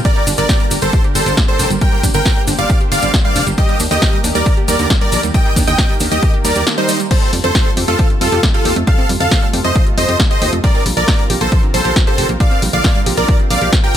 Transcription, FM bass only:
0.27 0.34 G1 medium
0.38 0.45 G1 medium
0.71 0.78 G1 medium
0.82 0.89 G1 medium
1.15 1.22 G1 medium
1.26 1.34 G1 medium
1.59 1.67 F1 loud
1.70 1.78 G1 medium
2.03 2.11 G1 loud
2.14 2.22 G1 medium
2.48 2.55 G1 loud
2.59 2.66 G1 medium
2.92 2.99 G1 medium
3.03 3.10 G1 medium
3.36 3.43 F1 medium
3.47 3.54 G1 medium
3.80 3.87 D#2 medium
3.91 3.98 D#2 medium
4.24 4.31 D#2 loud
4.35 4.42 D#2 medium
4.68 4.75 D#2 loud
4.79 4.86 D#2 medium
5.12 5.20 A#1 loud
5.23 5.31 D#2 medium
5.56 5.64 D#2 medium
5.67 5.75 D#2 medium
6.01 6.08 D#2 loud
6.12 6.19 D#2 medium
6.45 6.52 D#2 loud
6.56 6.63 D#2 medium
7.33 7.40 F2 medium
7.44 7.51 F2 medium
7.77 7.84 F2 loud
7.88 7.95 F2 medium
8.21 8.28 F2 loud
8.32 8.39 F2 medium
8.65 8.72 D#2 medium
8.76 8.84 F2 medium
9.09 9.17 F2 medium
9.20 9.28 F2 medium
9.53 9.61 F2 loud
9.65 9.72 F2 medium
9.98 10.05 F2 medium
10.09 10.16 F2 medium
10.42 10.49 D#2 loud
10.53 10.60 F2 medium
10.86 10.93 A#1 medium
10.97 11.04 A#1 medium
11.30 11.37 A#1 loud
11.41 11.48 A#1 medium
11.74 11.81 A#1 loud
11.85 11.92 A#1 medium
12.18 12.25 F1 loud
12.29 12.36 A#1 medium
12.62 12.70 A#1 medium
12.73 12.81 A#1 medium
13.06 13.14 A#1 loud
13.17 13.25 A#1 medium
13.51 13.58 A#1 medium
13.62 13.69 A#1 medium

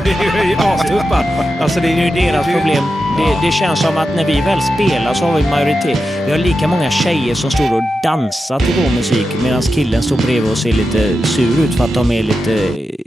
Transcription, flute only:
0.06 0.63 A5 medium
0.61 1.17 G5 medium
1.16 1.67 F5 medium
1.67 2.23 F5 medium
2.21 2.78 G5 medium
2.76 3.31 B5 medium
3.30 3.85 A5 loud
3.83 4.38 D5 medium
4.37 4.88 A5 medium
4.89 5.38 G5 medium
5.44 5.92 F5 medium
5.95 6.44 D5 medium
6.50 7.24 A5 medium
7.53 8.29 G5 loud

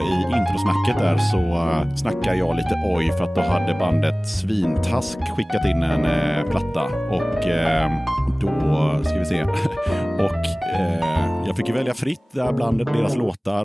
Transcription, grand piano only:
0.00 0.31 C#3 medium
0.00 0.32 F3 soft
0.00 0.32 G#3 soft
0.00 0.32 C4 medium
0.11 0.24 G#5 medium
0.23 0.37 C5 medium
0.33 0.42 F5 loud
0.46 0.52 G#5 medium
0.57 0.68 A#5 medium
0.66 0.80 C6 loud
0.75 0.77 A#5 medium
0.84 0.91 G#5 medium
0.89 0.94 F#5 medium
0.94 1.20 C#3 medium
0.94 1.20 F3 medium
0.94 1.20 G#3 medium
0.94 1.21 C4 medium
0.94 1.09 F5 medium
1.08 1.22 F#5 medium
1.18 1.27 G#5 loud
1.30 1.89 F#5 medium
1.65 1.78 F3 medium
1.65 1.78 F#3 medium
1.65 1.78 A#3 medium
1.65 1.78 C#4 medium
2.07 2.20 F3 medium
2.07 2.20 F#3 medium
2.07 2.20 A#3 medium
2.07 2.20 C#4 medium
2.22 2.50 G#5 medium
2.51 2.64 F#5 medium
2.66 2.93 G5 medium
2.95 3.07 A#4 medium
3.09 3.36 C#5 medium
3.35 3.89 G3 medium
3.35 3.89 A#3 medium
3.35 3.89 B3 medium
3.35 3.89 C#4 medium
3.35 3.50 F5 medium
3.51 3.78 G5 loud
3.80 4.31 D#5 medium
4.62 5.16 F#3 medium
4.62 5.16 A#3 medium
4.62 5.17 B3 medium
4.62 5.17 D#4 medium
5.22 5.48 G#5 medium
5.50 5.62 F#5 medium
5.64 5.91 E5 medium
5.91 6.44 F#3 medium
5.91 6.45 G#3 medium
5.91 6.45 B3 medium
5.91 6.45 D4 medium
5.91 6.04 D#5 medium
6.07 6.33 D5 medium
6.36 6.48 B4 medium
6.50 6.76 A#4 medium
6.80 6.92 B4 medium
6.93 7.19 C#5 medium
7.19 7.72 G#3 medium
7.19 7.73 A#3 medium
7.19 7.73 C#4 medium
7.19 7.73 D#4 medium
7.19 7.32 D5 medium
7.36 7.62 D#5 medium
7.65 7.77 F5 loud
7.80 8.05 G5 medium
8.07 8.14 C6 loud
8.46 8.99 G#3 medium
8.46 9.00 C4 medium
8.46 9.00 D4 medium
8.46 9.00 G4 medium
9.06 9.32 D#5 medium
9.34 9.46 G4 medium
9.48 9.74 A#4 medium
9.77 9.89 D5 medium
9.88 10.13 G3 medium
9.88 10.14 A#3 medium
9.88 10.14 D4 medium
9.88 10.14 F4 medium
9.88 10.17 D#5 medium
10.19 10.31 D5 medium
10.33 10.60 E5 medium
10.62 10.74 F#5 loud
10.74 11.01 G#5 medium
11.02 11.15 A#5 loud
11.16 11.42 A3 medium
11.16 11.42 C4 soft
11.16 11.42 D#4 medium
11.16 11.42 F4 medium
11.16 11.49 A5 medium
11.59 11.84 G#3 soft
11.59 11.84 A#3 soft
11.59 11.85 C4 soft
11.59 11.84 C#4 soft
11.59 11.85 F4 soft
12.43 12.69 G#3 soft
12.43 12.69 A#3 soft
12.43 12.69 C4 soft
12.43 12.69 C#4 soft
12.43 12.69 G#4 medium
12.86 13.11 G#3 soft
12.86 13.11 A#3 soft
12.86 13.12 B3 soft
12.86 13.12 D4 soft
12.86 13.12 E4 medium

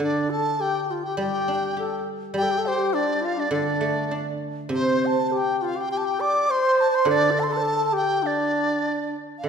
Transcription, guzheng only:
0.00 1.77 D3 medium
1.17 2.33 G3 medium
1.48 2.65 D4 medium
1.77 2.94 G4 soft
2.34 4.11 G3 medium
3.51 5.32 D3 medium
3.81 5.02 A3 medium
4.11 5.32 D4 soft
4.69 6.48 C3 medium
7.05 8.84 D3 medium
9.44 9.48 D3 soft

